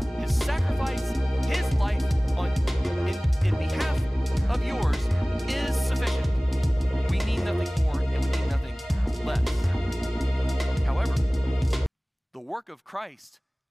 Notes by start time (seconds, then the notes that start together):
Already playing: A#4 D#5 G5
0.01 A#1, closed hi-hat
0.30 kick, closed hi-hat
0.41 snare, closed hi-hat
0.58 F2, closed hi-hat
0.69 A#1
0.87 closed hi-hat
0.98 closed hi-hat
1.15 C2, closed hi-hat
1.43 closed hi-hat
1.54 snare, closed hi-hat
1.71 C2, kick, closed hi-hat
1.73 closed hi-hat
1.79 closed hi-hat
1.82 closed hi-hat
1.88 closed hi-hat
1.92 closed hi-hat
2.00 closed hi-hat
2.11 kick, closed hi-hat
2.28 closed hi-hat
2.56 C2, kick, closed hi-hat
2.67 snare, closed hi-hat
2.85 F2, snare, closed hi-hat
3.13 closed hi-hat
3.24 kick
3.33 closed hi-hat
3.41 G2, closed hi-hat
3.52 D#2
3.70 closed hi-hat
3.80 C2, snare, closed hi-hat
3.98 kick, closed hi-hat
4.26 closed hi-hat
4.37 C2, kick, closed hi-hat
4.54 A#1, closed hi-hat
4.83 kick, closed hi-hat
4.93 snare, closed hi-hat
5.11 F2, closed hi-hat
5.22 A#1
5.39 closed hi-hat
5.50 closed hi-hat
5.67 C2, closed hi-hat
5.85 F5
5.96 closed hi-hat
6.07 snare, closed hi-hat
6.24 C2, kick, closed hi-hat
6.53 closed hi-hat
6.63 kick, closed hi-hat
6.81 closed hi-hat
7.09 C2, kick, closed hi-hat
7.20 snare, closed hi-hat
7.37 F2, snare, closed hi-hat
7.66 closed hi-hat
7.77 kick, closed hi-hat
7.94 C2, closed hi-hat
8.22 closed hi-hat
8.33 snare, closed hi-hat
8.51 kick, closed hi-hat
8.79 closed hi-hat
8.90 C2, kick, closed hi-hat
9.07 A#1, closed hi-hat
9.09 closed hi-hat
9.13 closed hi-hat
9.14 closed hi-hat
9.16 closed hi-hat
9.35 kick, closed hi-hat
9.47 snare, closed hi-hat
9.64 F2, closed hi-hat
9.75 A#1
9.92 closed hi-hat
10.03 closed hi-hat
10.20 C2, closed hi-hat
10.49 closed hi-hat
10.60 snare, closed hi-hat
10.77 C2, kick, closed hi-hat
11.06 closed hi-hat
11.16 kick, closed hi-hat
11.34 closed hi-hat
11.62 C2, kick, closed hi-hat
11.65 closed hi-hat
11.68 closed hi-hat
11.70 snare, closed hi-hat
11.73 closed hi-hat